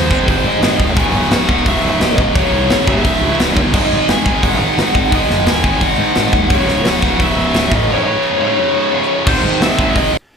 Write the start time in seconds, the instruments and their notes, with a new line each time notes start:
Already playing: distorted electric guitar D#3 G#3, lead electric guitar C5
0.11 picked electric bass G#1, distorted electric guitar G#2 D#3 G#3, kick
0.28 picked electric bass G#1, lead electric guitar C5, kick, open hi-hat
0.44 picked electric bass G#2, lead electric guitar D#5
0.61 picked electric bass G#1, distorted electric guitar G#2 D#3, snare, open hi-hat
0.65 distorted electric guitar G#3
0.79 picked electric bass D#1, kick
0.96 picked electric bass C#1, distorted electric guitar C#2 G#2 C#3, lead electric guitar G#5, kick, open hi-hat
1.13 picked electric bass C#1
1.31 picked electric bass C#1, lead electric guitar F#5, snare, open hi-hat
1.49 picked electric bass C#1, distorted electric guitar C#2 G#2 C#3, kick
1.66 picked electric bass C#1, lead electric guitar E5, kick, open hi-hat
1.82 picked electric bass C#1
2.00 picked electric bass C#1, distorted electric guitar C#2 G#2, lead electric guitar D#5, snare, open hi-hat
2.04 distorted electric guitar C#3
2.18 picked electric bass C#1, kick
2.35 picked electric bass C#1, distorted electric guitar C#2 G#2 C#3, lead electric guitar C#5, kick, open hi-hat
2.53 picked electric bass C2
2.70 picked electric bass G#1, snare, open hi-hat
2.87 picked electric bass C#1, distorted electric guitar C#2 G#2 C#3, lead electric guitar E5, kick
3.05 picked electric bass C#1, kick, open hi-hat
3.22 picked electric bass C#2
3.38 picked electric bass C#1, distorted electric guitar C#2 G#2 C#3, snare, open hi-hat
3.56 picked electric bass G1, kick
3.73 picked electric bass G#1, distorted electric guitar G#2 D#3 G#3, lead electric guitar D#5, kick, crash
3.92 picked electric bass G#1
4.08 picked electric bass G#1, lead electric guitar G#5, snare, open hi-hat
4.25 picked electric bass G#1, distorted electric guitar G#2 D#3 G#3, kick
4.43 picked electric bass G#1, lead electric guitar F#5, kick, open hi-hat
4.61 picked electric bass G#1
4.77 picked electric bass G#1, distorted electric guitar G#2 D#3 G#3, snare, open hi-hat
4.95 picked electric bass G#1, kick
5.12 picked electric bass G#1, distorted electric guitar G#2 D#3 G#3, lead electric guitar D#5, kick, open hi-hat
5.30 picked electric bass F#1, snare
5.46 picked electric bass D#2, lead electric guitar G#5, snare, open hi-hat
5.64 picked electric bass G#1, distorted electric guitar G#2 D#3 G#3, kick
5.81 picked electric bass G#1, lead electric guitar F#5, kick, open hi-hat
5.98 picked electric bass G#2
6.15 picked electric bass G#1, distorted electric guitar G#2 D#3 G#3, snare, open hi-hat
6.33 picked electric bass D#1, kick
6.50 picked electric bass C#1, distorted electric guitar C#2 G#2 C#3, lead electric guitar C#5, kick, open hi-hat
6.68 picked electric bass C#1, snare
6.85 picked electric bass C#1, lead electric guitar F#5, snare, open hi-hat
7.01 picked electric bass C#1, distorted electric guitar C#2 G#2 C#3, kick
7.20 picked electric bass C#1, lead electric guitar E5, kick, open hi-hat
7.37 picked electric bass C#1
7.54 picked electric bass C#1, distorted electric guitar C#2 G#2 C#3, snare, open hi-hat
7.71 picked electric bass A1, lead electric guitar D#5, kick
7.88 distorted electric guitar C#2 G#2 C#3, lead electric guitar C#5
8.40 distorted electric guitar C#2 G#2 C#3
8.92 distorted electric guitar C#2 G#2 C#3
9.26 picked electric bass G#1, distorted electric guitar G#2 D#3 G#3, lead electric guitar C5, kick, crash
9.43 picked electric bass G#1
9.61 picked electric bass G#1, lead electric guitar E5, snare, open hi-hat
9.78 picked electric bass G#1, distorted electric guitar G#2 D#3 G#3, kick
9.96 picked electric bass G#1, lead electric guitar D#5, kick, open hi-hat
10.12 picked electric bass G#1